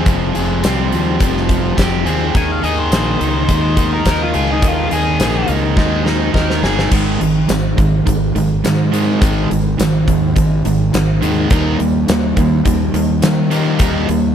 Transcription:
Already playing: overdriven electric guitar G#3 C4 G#4
0.06 fingered electric bass F1, overdriven electric guitar F3, kick, closed hi-hat
0.35 fingered electric bass F1, overdriven electric guitar G#4, closed hi-hat
0.63 fingered electric bass C2, overdriven electric guitar G3 C4, snare, closed hi-hat, tambourine
0.92 fingered electric bass D#2, overdriven electric guitar F3, closed hi-hat
1.20 fingered electric bass F1, overdriven electric guitar F3 C4, kick, closed hi-hat
1.37 snare
1.49 overdriven electric guitar F3, kick, closed hi-hat
1.77 fingered electric bass F1, overdriven electric guitar C4 G4, kick, snare, closed hi-hat, tambourine
2.06 fingered electric bass D#2, overdriven electric guitar C4 G#4, closed hi-hat
2.34 fingered electric bass D#2, overdriven electric guitar D#3, lead electric guitar G#5, kick, closed hi-hat
2.51 lead electric guitar F5
2.63 fingered electric bass D#2, overdriven electric guitar D#4 G#4, lead electric guitar D#5, closed hi-hat
2.79 lead electric guitar C5
2.91 fingered electric bass A#1, overdriven electric guitar A#3 G#4, snare, closed hi-hat, tambourine
3.21 fingered electric bass C#2, overdriven electric guitar D#3 D#4, closed hi-hat
3.49 fingered electric bass D#2, overdriven electric guitar G#3 D#4, kick, closed hi-hat
3.77 overdriven electric guitar D#3 D#4, kick, closed hi-hat
3.94 lead electric guitar A#4
4.05 fingered electric bass D#2, overdriven electric guitar D#4 A#4, kick, snare, closed hi-hat, tambourine
4.23 lead electric guitar F4
4.34 fingered electric bass C#2, overdriven electric guitar G#4, closed hi-hat
4.52 lead electric guitar D#4
4.62 fingered electric bass D#2, overdriven electric guitar D#3, kick, closed hi-hat
4.68 lead electric guitar F4
4.91 fingered electric bass D#2, overdriven electric guitar D#4 G#4, lead electric guitar G#4, closed hi-hat
5.20 fingered electric bass A#1, overdriven electric guitar A#3 G#4, snare, closed hi-hat, tambourine
5.48 fingered electric bass C#2, overdriven electric guitar D#3 D#4, closed hi-hat
5.77 fingered electric bass D#2, overdriven electric guitar G#3 D#4, kick, snare
6.05 overdriven electric guitar D#3 D#4, snare
6.34 fingered electric bass D#2, overdriven electric guitar D#4 A#4, kick, snare
6.50 snare
6.63 fingered electric bass G1, overdriven electric guitar G#4, snare
6.79 snare
6.92 fingered electric bass G#1, overdriven electric guitar G#2 D#3 G#3, kick, crash
7.21 fingered electric bass G#1, overdriven electric guitar G#2 D#3, closed hi-hat
7.49 fingered electric bass G#1, overdriven electric guitar G#2 D#3, snare, closed hi-hat, tambourine
7.78 fingered electric bass G#1, overdriven electric guitar G#2 D#3, kick, closed hi-hat
8.06 fingered electric bass G#1, overdriven electric guitar G#2 D#3, kick, closed hi-hat
8.35 fingered electric bass G#1, overdriven electric guitar G#2 D#3, closed hi-hat
8.64 overdriven electric guitar G#2 D#3, fingered electric bass G#2, snare, closed hi-hat, tambourine
8.93 overdriven electric guitar G#2 D#3 G#3, closed hi-hat
9.21 fingered electric bass G#1, overdriven electric guitar G#2 D#3 G#3, kick, closed hi-hat
9.51 fingered electric bass G#1, overdriven electric guitar G#2 D#3, closed hi-hat
9.79 fingered electric bass G#1, overdriven electric guitar G#2 D#3, snare, closed hi-hat, tambourine
10.08 fingered electric bass D#2, overdriven electric guitar G#2 D#3, kick, closed hi-hat
10.36 fingered electric bass G#1, overdriven electric guitar G#2 D#3, kick, closed hi-hat
10.65 fingered electric bass G#1, overdriven electric guitar G#2 D#3, closed hi-hat
10.93 fingered electric bass G#1, overdriven electric guitar G#2 D#3, snare, closed hi-hat, tambourine
11.22 fingered electric bass D#2, overdriven electric guitar G#2 D#3 G#3, closed hi-hat
11.50 fingered electric bass D#2, overdriven electric guitar D#3 G3 A#3 D#4, kick, closed hi-hat
11.79 fingered electric bass D#2, overdriven electric guitar D#3 G3 A#3, closed hi-hat
12.08 fingered electric bass D#2, overdriven electric guitar D#3 G3 A#3, snare, closed hi-hat, tambourine
12.36 fingered electric bass D#2, overdriven electric guitar D#3 G3 A#3, kick, closed hi-hat
12.65 fingered electric bass D#2, overdriven electric guitar D#3 G3 A#3, kick, closed hi-hat
12.94 fingered electric bass D#2, overdriven electric guitar D#3 G3 A#3, closed hi-hat
13.22 overdriven electric guitar D#3 G3 A#3, fingered electric bass D#3, snare, closed hi-hat, tambourine
13.51 overdriven electric guitar D#3 G3 A#3 D#4, closed hi-hat
13.79 fingered electric bass D#2, overdriven electric guitar D#3 G3 A#3 D#4, kick, closed hi-hat
14.09 fingered electric bass D#2, overdriven electric guitar D#3 G3 A#3, closed hi-hat

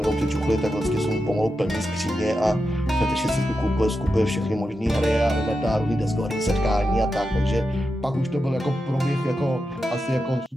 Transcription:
0.02 upright bass D2, nylon-string guitar D3, bouzouki A4
0.12 bouzouki A4
0.21 bouzouki A4
0.28 bouzouki A4
0.35 bouzouki A4
0.43 nylon-string guitar A3, bouzouki A4
0.50 bouzouki A4
0.58 bouzouki A4
0.66 bouzouki A4
0.72 bouzouki A4
0.81 upright bass A1, nylon-string guitar F#4, bouzouki A4
0.88 bouzouki A4
0.97 bouzouki A4
1.04 bouzouki A4
1.11 bouzouki A4
1.24 nylon-string guitar A3
1.65 upright bass F2, nylon-string guitar F3
1.70 bouzouki D#4
1.74 bouzouki D4
1.84 bouzouki D#4
2.05 nylon-string guitar C4, bouzouki F4
2.45 upright bass C2, nylon-string guitar F3
2.86 nylon-string guitar C4, bouzouki D#4
3.26 upright bass C2, nylon-string guitar C3, bouzouki E4
3.66 nylon-string guitar G3
4.06 upright bass G2, nylon-string guitar C3
4.45 nylon-string guitar G3
4.86 upright bass D2, nylon-string guitar D3, bouzouki D4
4.94 bouzouki C4
5.03 bouzouki D4
5.26 nylon-string guitar A3, bouzouki F#4
5.67 upright bass A1, nylon-string guitar D3
6.07 nylon-string guitar A3
6.31 bouzouki A4
6.47 upright bass G1, nylon-string guitar G3, bouzouki G4
6.88 nylon-string guitar G3
7.12 bouzouki D4
7.30 upright bass C2, nylon-string guitar G3
7.73 nylon-string guitar G3
8.14 nylon-string guitar F3
8.56 nylon-string guitar F3, bouzouki C4
8.97 nylon-string guitar F3, bouzouki F4
9.37 nylon-string guitar F3
9.77 nylon-string guitar A#3
9.83 bouzouki E4
10.17 nylon-string guitar A#3

